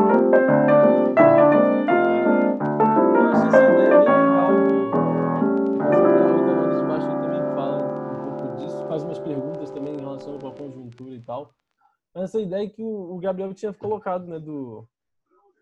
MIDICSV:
0, 0, Header, 1, 2, 480
1, 0, Start_track
1, 0, Key_signature, -1, "minor"
1, 0, Tempo, 355872
1, 1592, Time_signature, 4, 2, 24, 8
1, 4462, Tempo, 382409
1, 5422, Tempo, 426439
1, 6382, Tempo, 481155
1, 6862, Tempo, 509771
1, 10222, Tempo, 515907
1, 13991, End_track
2, 0, Start_track
2, 0, Title_t, "Upright piano"
2, 0, Program_c, 0, 0
2, 126, Note_on_c, 0, 70, 72
2, 139, Note_on_c, 0, 53, 51
2, 147, Note_on_c, 0, 55, 45
2, 150, Note_on_c, 0, 60, 59
2, 154, Note_on_c, 0, 57, 48
2, 157, Note_on_c, 0, 58, 55
2, 196, Note_off_c, 0, 70, 0
2, 224, Note_off_c, 0, 58, 0
2, 442, Note_on_c, 0, 72, 73
2, 455, Note_off_c, 0, 60, 0
2, 462, Note_off_c, 0, 53, 0
2, 466, Note_off_c, 0, 55, 0
2, 470, Note_off_c, 0, 57, 0
2, 475, Note_on_c, 0, 60, 57
2, 647, Note_on_c, 0, 50, 68
2, 649, Note_on_c, 0, 38, 69
2, 912, Note_off_c, 0, 60, 0
2, 920, Note_on_c, 0, 74, 86
2, 943, Note_off_c, 0, 72, 0
2, 947, Note_on_c, 0, 62, 63
2, 1055, Note_off_c, 0, 38, 0
2, 1055, Note_off_c, 0, 50, 0
2, 1113, Note_on_c, 0, 53, 43
2, 1117, Note_on_c, 0, 55, 42
2, 1118, Note_on_c, 0, 60, 52
2, 1120, Note_on_c, 0, 57, 39
2, 1120, Note_on_c, 0, 58, 39
2, 1373, Note_off_c, 0, 74, 0
2, 1388, Note_off_c, 0, 62, 0
2, 1431, Note_off_c, 0, 53, 0
2, 1433, Note_off_c, 0, 55, 0
2, 1434, Note_off_c, 0, 57, 0
2, 1434, Note_off_c, 0, 60, 0
2, 1435, Note_off_c, 0, 58, 0
2, 1575, Note_on_c, 0, 76, 100
2, 1595, Note_on_c, 0, 50, 66
2, 1596, Note_on_c, 0, 64, 76
2, 1603, Note_on_c, 0, 34, 62
2, 1858, Note_on_c, 0, 74, 76
2, 1859, Note_off_c, 0, 76, 0
2, 1870, Note_off_c, 0, 64, 0
2, 1887, Note_on_c, 0, 62, 69
2, 2002, Note_off_c, 0, 50, 0
2, 2006, Note_off_c, 0, 34, 0
2, 2027, Note_off_c, 0, 74, 0
2, 2045, Note_off_c, 0, 62, 0
2, 2047, Note_on_c, 0, 74, 84
2, 2065, Note_on_c, 0, 62, 66
2, 2075, Note_on_c, 0, 56, 50
2, 2082, Note_on_c, 0, 58, 46
2, 2089, Note_on_c, 0, 60, 49
2, 2386, Note_off_c, 0, 56, 0
2, 2390, Note_off_c, 0, 58, 0
2, 2394, Note_off_c, 0, 60, 0
2, 2499, Note_off_c, 0, 74, 0
2, 2509, Note_off_c, 0, 62, 0
2, 2536, Note_on_c, 0, 77, 81
2, 2554, Note_on_c, 0, 65, 65
2, 2570, Note_on_c, 0, 29, 68
2, 2968, Note_off_c, 0, 29, 0
2, 3036, Note_on_c, 0, 56, 49
2, 3037, Note_on_c, 0, 58, 41
2, 3040, Note_on_c, 0, 62, 51
2, 3047, Note_on_c, 0, 60, 42
2, 3261, Note_off_c, 0, 77, 0
2, 3270, Note_off_c, 0, 65, 0
2, 3344, Note_off_c, 0, 56, 0
2, 3344, Note_off_c, 0, 58, 0
2, 3346, Note_off_c, 0, 62, 0
2, 3349, Note_off_c, 0, 60, 0
2, 3510, Note_on_c, 0, 38, 65
2, 3773, Note_on_c, 0, 69, 74
2, 3805, Note_on_c, 0, 57, 55
2, 3915, Note_off_c, 0, 38, 0
2, 3994, Note_on_c, 0, 53, 52
2, 3995, Note_on_c, 0, 60, 48
2, 3998, Note_on_c, 0, 55, 46
2, 3998, Note_on_c, 0, 64, 59
2, 4005, Note_on_c, 0, 62, 46
2, 4235, Note_off_c, 0, 69, 0
2, 4246, Note_on_c, 0, 70, 76
2, 4251, Note_off_c, 0, 57, 0
2, 4287, Note_on_c, 0, 58, 60
2, 4308, Note_off_c, 0, 53, 0
2, 4308, Note_off_c, 0, 60, 0
2, 4309, Note_off_c, 0, 64, 0
2, 4310, Note_off_c, 0, 55, 0
2, 4313, Note_off_c, 0, 62, 0
2, 4476, Note_on_c, 0, 33, 74
2, 4480, Note_on_c, 0, 45, 69
2, 4726, Note_off_c, 0, 58, 0
2, 4745, Note_on_c, 0, 72, 79
2, 4753, Note_off_c, 0, 70, 0
2, 4771, Note_on_c, 0, 60, 61
2, 4873, Note_off_c, 0, 33, 0
2, 4875, Note_off_c, 0, 45, 0
2, 4906, Note_off_c, 0, 60, 0
2, 4921, Note_on_c, 0, 55, 44
2, 4925, Note_on_c, 0, 60, 44
2, 4925, Note_on_c, 0, 64, 55
2, 4928, Note_on_c, 0, 53, 46
2, 4935, Note_on_c, 0, 62, 42
2, 5219, Note_on_c, 0, 74, 83
2, 5228, Note_off_c, 0, 62, 0
2, 5246, Note_off_c, 0, 72, 0
2, 5247, Note_on_c, 0, 62, 69
2, 5249, Note_off_c, 0, 55, 0
2, 5251, Note_off_c, 0, 60, 0
2, 5251, Note_off_c, 0, 64, 0
2, 5253, Note_off_c, 0, 53, 0
2, 5282, Note_off_c, 0, 74, 0
2, 5310, Note_off_c, 0, 62, 0
2, 5408, Note_on_c, 0, 73, 84
2, 5420, Note_on_c, 0, 33, 65
2, 5429, Note_on_c, 0, 61, 69
2, 5820, Note_off_c, 0, 33, 0
2, 5875, Note_off_c, 0, 61, 0
2, 5876, Note_on_c, 0, 55, 52
2, 5887, Note_on_c, 0, 57, 45
2, 5892, Note_on_c, 0, 61, 52
2, 6206, Note_off_c, 0, 55, 0
2, 6211, Note_off_c, 0, 57, 0
2, 6214, Note_off_c, 0, 61, 0
2, 6380, Note_on_c, 0, 40, 63
2, 6384, Note_on_c, 0, 28, 62
2, 6793, Note_off_c, 0, 40, 0
2, 6796, Note_off_c, 0, 28, 0
2, 6818, Note_off_c, 0, 73, 0
2, 6859, Note_on_c, 0, 55, 41
2, 6861, Note_on_c, 0, 57, 42
2, 6863, Note_on_c, 0, 61, 50
2, 7180, Note_off_c, 0, 55, 0
2, 7180, Note_off_c, 0, 57, 0
2, 7181, Note_off_c, 0, 61, 0
2, 7228, Note_on_c, 0, 38, 59
2, 7273, Note_on_c, 0, 50, 58
2, 7325, Note_on_c, 0, 53, 55
2, 7347, Note_on_c, 0, 74, 74
2, 7375, Note_on_c, 0, 55, 53
2, 7420, Note_on_c, 0, 60, 53
2, 7465, Note_on_c, 0, 64, 65
2, 11628, Note_off_c, 0, 38, 0
2, 11672, Note_off_c, 0, 50, 0
2, 11708, Note_off_c, 0, 74, 0
2, 11723, Note_off_c, 0, 53, 0
2, 11773, Note_off_c, 0, 55, 0
2, 11817, Note_off_c, 0, 60, 0
2, 11862, Note_off_c, 0, 64, 0
2, 13991, End_track
0, 0, End_of_file